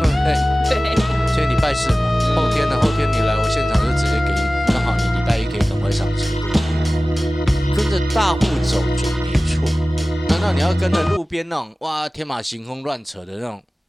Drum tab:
HH |x-x-x-x-x-x-x-x-x-x-x-x-|x-x-x-x-x-x-x-x-x-x-x-x-|x-x-x-x-x-x-x-x-x-x-x---|
SD |------o-----------o-----|------o-----------o-----|------o-----------o---o-|
FT |------------------------|------------------------|-----------------------o|
BD |o---------o-o-----------|o---------o-o-----------|o-----------o-----------|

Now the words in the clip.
对对？今天礼拜四嘛，嗯。后天呢？后天你来，我现场就直接给你，刚好你礼拜一可以赶快上车，对，跟着大户走准没错。难道你要跟着路边那种哇天马行空乱扯的那种